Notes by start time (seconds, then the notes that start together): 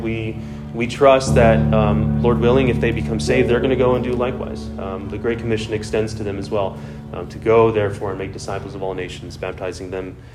Already playing: D2 F#3 A3 E4 A4 F#5 A5 E6 A6
1.27 D2 A2
3.27 F#4 A4 C#5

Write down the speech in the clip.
We, we trust that, um, Lord willing, if they become saved, they're going to go and do likewise. Um, the Great Commission extends to them as well um, to go, therefore, and make disciples of all nations, baptizing them